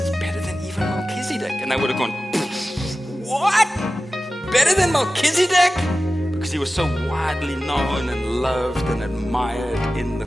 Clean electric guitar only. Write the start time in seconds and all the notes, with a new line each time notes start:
0.78 G#2 F#3 C4 D#4
1.77 G#2 F#3 C4 D#4
3.77 G#2 F#3 C4 D#4
5.76 G#2 F#3 C4 D#4
7.75 G#2 F#3 C4 D#4
8.75 D#3 A#3 C#4 G4
9.74 D#3 A#3 C#4 G4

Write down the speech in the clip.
is better than even Melchizedek. And they would have gone, what? Better than Melchizedek? Because he was so widely known and loved and admired in the